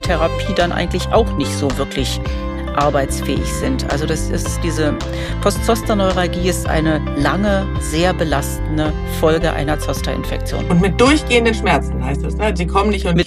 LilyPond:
<<
  \new Staff \with { instrumentName = "Clean electric guitar" } { \time 4/4 \key c \major \tempo 4 = 109 c''8 r16 d''16 e''16 r8 c''16 c''8 a'16 r4 r16 | c''8 r16 d''16 e''16 r8 c''16 c''8 a'16 r4 r16 | c''8 r16 d''16 e''16 r8 c''16 c''8 a'16 r4 r16 | c''8 r16 d''16 e''16 r8 c''16 c''8 a'16 r4 r16 |
c''8 r16 d''16 e''16 r8 c''16 c''8 a'16 r4 r16 | g'2. r4 | }
  \new Staff \with { instrumentName = "Violin" } { \time 4/4 \key c \major c''4. r2 r8 | r1 | r1 | r1 |
r1 | r1 | }
  \new Staff \with { instrumentName = "Steel-string acoustic guitar" } { \time 4/4 \key c \major <g d' g' c''>8 <d' g' c''>8 <g d' g' c''>4. <d' g' c''>8 <g d' g' c''>8 <d' g' c''>8 | <c e g d' e' c''>4 <g d' e' c''>8 <g d' e' c''>8 <g d' e' c''>8 <g d' e' c''>8 <g d' e' c''>4 | <a, e a c' e' c''>4 <a c' e' c''>8 <a c' e' c''>8 <a c' e' c''>8 <a c' e' c''>8 <a c' e' c''>4 | <c e g d' e' c''>4 <g d' e' c''>8 <g d' e' c''>8 <g d' e' c''>8 <g d' e' c''>8 <g d' e' c''>4 |
<f g c' g' c''>4 <g c' g' c''>8 <c' g' c''>8 <g c' g' c''>8 <c' g' c''>8 <g c' g' c''>4 | <c e g d' e' c''>1 | }
  \new Staff \with { instrumentName = "Fretless electric bass" } { \clef bass \time 4/4 \key c \major g,,4 b,,8 c,8 g,8 g,8 g,,16 r16 b,,8 | c,4 b,,8 c,8 d,8 c,8 c,8 g,,8 | a,,4 c,8 a,,8 a,8 a,,8 c,8 b,,8 | c,4 b,,8 c,8 d,8 c,8 c,8 g,,8 |
f,,4 g,,8 f,,8 f,8 f,,8 a,,8 b,,8 | c,1 | }
  \new DrumStaff \with { instrumentName = "Drums" } \drummode { \time 4/4 bd4 hc4 bd4 hc4 | bd4 hc4 bd4 hc4 | bd4 hc4 bd4 hc4 | bd4 r4 bd4 r4 |
bd4 r4 bd4 r4 | <hc bd>4 r4 r4 r4 | }
>>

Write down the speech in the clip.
Therapie dann eigentlich auch nicht so wirklich arbeitsfähig sind. Also das ist diese Postzosterneuralgie ist eine lange, sehr belastende Folge einer Zosterinfektion. Und mit durchgehenden Schmerzen heißt das, ne? Sie kommen nicht und mit